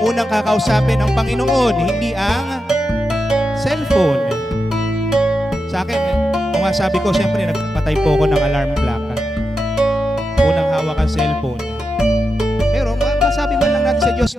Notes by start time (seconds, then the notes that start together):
Already playing: F2
0.06 C4
0.47 F4
0.67 C2 C4
1.07 G4
1.27 A#1
1.48 F4
1.88 D4
2.28 F2 A#4
2.69 D4
2.89 A1
3.10 E4
3.30 C#4
3.70 E4
3.90 E2 C#4
4.31 A4
4.51 A1
4.71 E4
5.12 C#4
5.52 E2 A4
5.93 C#4
6.13 D2
6.34 F4
6.54 D4
6.94 F4
7.14 A1 D4
7.55 A4
7.75 G1
7.95 G4
8.36 D4
8.76 D2 A4
9.17 D4
9.37 A1
9.57 E4
9.77 C#4
10.18 E4
10.37 E2 C#4
10.78 A4
10.98 D2
11.19 F4
11.59 A4
11.80 F4
11.99 A1 D5
12.40 A4
12.59 G1 D5
13.01 D4
13.21 F4
13.61 D2 D4
14.02 F4
14.21 D2